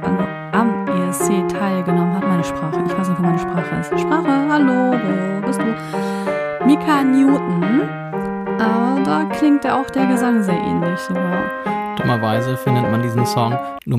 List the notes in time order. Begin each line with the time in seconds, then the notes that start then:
0.02 G3 G4 A#4
0.19 D#3 D#4 D#5
0.53 G3 G4 A#4
0.87 C#3 C#4 C#5
1.20 F3 F4 G#4
1.54 C#3 C#4 C#5
1.88 F3 F4 G#4
2.21 C#3 C#4 C#5
2.38 C#3 C#4 C#5
2.72 F3 F4 F#4
2.89 C#3 C#4 C#5
3.23 F#3 F4 F#4
3.57 D3 D4 D5
3.91 F3 F4 G#4
4.24 D#3 D#4 D#5
4.58 G3 G4 B4
4.92 D#3 D#4 D#5
5.08 D#3 D#4 D#5
5.42 G3 G4 A#4
5.59 D#3 D#4 D#5
5.93 G3 G4 A#4
6.26 D3 D4 D5
6.60 F3 F4 G#4
6.94 D3 D4 D5
7.27 F3 F4 G#4
7.62 D#3 D#4 D#5
7.79 D#3 D#4 D#5
8.12 G3 G4 A#4
8.46 G3 G4 A#4
8.63 G3 G4 A#4
8.96 G3 G4 G5
9.30 A#3 A#4 C#5
9.64 A#3 A#4 C5
9.98 G3 G4 G5
10.14 A#3 A#4 C5
10.48 G#3 G#4 G#5
10.82 C4 C5 D#5
11.15 C4 C5 D#5
11.32 C4 C5 D#5
11.66 G#3 G#4 G#5
11.99 C4 C5 D#5
12.33 C4 C5 D#5
12.66 G#3 G#4 G#5
12.83 C4 C5 D#5
13.17 G#3 G#4 G#5
13.51 C#4 C#5 F5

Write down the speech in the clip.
also am ESC teilgenommen hat, meine Sprache. Ich weiß nicht, wo meine Sprache ist. Sprache, hallo, wo bist du? Mika Newton. Äh, da klingt auch der Gesang sehr ähnlich sogar. Dummerweise findet man diesen Song nur